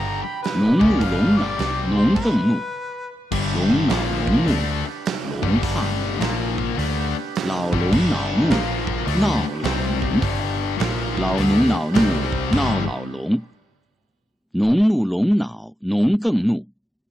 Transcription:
Already playing: G1 G2 D3 G3 D4 G4 B4 G5 A#5
0.22 G5 B5
0.43 G4 B4, snare, open hi-hat
0.79 C#2 C#3 G#3 C#4 A#4 D5, kick
1.00 G1 G2 D3 G3 B4 F5, kick, open hi-hat
1.37 G4 D5
1.58 C2 C3 G3 C4 G4 C5, snare, open hi-hat
1.96 G4 C5
2.16 B4, kick, crash
3.31 G1 G2 D3 G3 D4 G4 B4, kick, crash
3.88 A#1 A#2 F3 A#3 F4 A#4, snare, open hi-hat
4.27 kick
4.44 D2 D3 A3 D4 G4 B4, open hi-hat
5.06 snare, open hi-hat
5.42 G1 G2 D3 G3, kick
5.63 G1 G2 D3 G3, kick, open hi-hat
6.19 A#1 A#2 F3 A#3 F4 A#4, snare, open hi-hat
6.58 kick
6.77 D2 D3 A3 D4 G4 B4, open hi-hat
7.36 snare, open hi-hat
7.72 G1 G2 D3 G3, kick
7.93 G1 G2 D3 G3, kick, crash
8.50 A#1 A#2 F3 A#3 F4 A#4, snare, open hi-hat
8.87 kick
9.06 D2 D3 A3 D4 G4 B4, open hi-hat
9.62 C2 C3 G3 C4 G4 C5, snare, open hi-hat
10.02 kick
10.20 G1 G2 D3 G3 D4 G4 B4, kick, open hi-hat
10.77 A#1 A#2 F3 A#3 F4 A#4, snare, open hi-hat
11.17 kick
11.35 D3 A3 D4 G4 B4, open hi-hat
11.39 D2
11.94 C2 C3 G3 C4 G4 C5, snare, open hi-hat
12.32 kick
12.51 G1 G2 D3 G3 D4 G4 B4, kick, crash

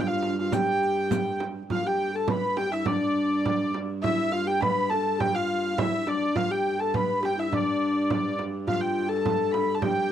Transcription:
Already playing: G2
0.00 G5
0.07 F4 F5
0.23 frame drum
0.39 F4 F5
0.52 G4 G5, riq, frame drum
0.82 riq, frame drum
1.11 riq, frame drum
1.40 frame drum
1.70 G2 F4 F5, frame drum
1.86 G4 G5
1.99 frame drum
2.14 A4 A5
2.28 B4 B5, frame drum
2.57 G4 G5, frame drum
2.72 E4 E5
2.86 D4 D5, frame drum
3.16 frame drum
3.46 frame drum
3.74 frame drum
4.03 E4 E5, frame drum
4.32 F4 F5
4.47 G4 G5
4.61 B4 B5, frame drum
4.90 A4 A5, frame drum
5.19 G4 G5, frame drum
5.34 F4 F5
5.78 E4 E5, frame drum
6.07 D4 D5, frame drum
6.35 G2 F4 F5, frame drum
6.51 G4 G5
6.66 frame drum
6.80 A4 A5
6.94 B4 B5, frame drum
7.22 G4 G5, frame drum
7.37 E4 E5
7.51 D4 D5, frame drum
7.82 frame drum
8.10 frame drum
8.39 frame drum
8.67 F4 F5, frame drum
8.81 G5
8.97 frame drum
9.09 A4 A5
9.26 frame drum
9.51 B5, frame drum
9.74 A5
9.81 G4 G5, frame drum

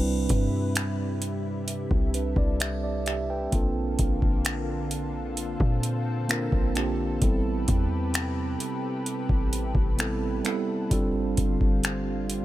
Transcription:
Already playing: C2 C3 G3 C4 D4 E4 B4
0.29 G2, kick, closed hi-hat
0.76 finger snap, closed hi-hat
1.22 closed hi-hat
1.68 A4, closed hi-hat
1.91 C2, kick
2.14 D4 B4, closed hi-hat
2.36 C2 D5, kick
2.60 G4 E5, finger snap, closed hi-hat
2.84 D5
3.06 G4 E5, finger snap, closed hi-hat
3.30 B4 G5
3.51 A#1 D3 A#3 C4 D4 F4 A4, kick, closed hi-hat
3.99 A#1, kick, closed hi-hat
4.22 kick
4.45 finger snap, closed hi-hat
4.91 closed hi-hat
5.37 C4, closed hi-hat
5.60 A#2, kick
5.83 closed hi-hat
6.28 A#3 C4 D4 F4 A#4, finger snap, closed hi-hat
6.52 A#1, kick
6.75 A#3 C4 D4 F4 G4, finger snap, closed hi-hat
7.21 A1 C3 G3 B3 C4 E4 G4 A4 B4, kick, closed hi-hat
7.68 E2, kick, closed hi-hat
8.14 finger snap, closed hi-hat
8.60 closed hi-hat
9.06 closed hi-hat
9.29 A1, kick
9.53 closed hi-hat
9.75 A1, kick
9.97 G3 B3 C4 E4 A4, finger snap, closed hi-hat
10.44 G3 B3 C4 E4 A4, finger snap, closed hi-hat
10.90 G1 D3 G3 C4 D4 F4 A4, kick, closed hi-hat
11.37 G1, kick, closed hi-hat
11.61 kick
11.84 finger snap, closed hi-hat
12.30 closed hi-hat

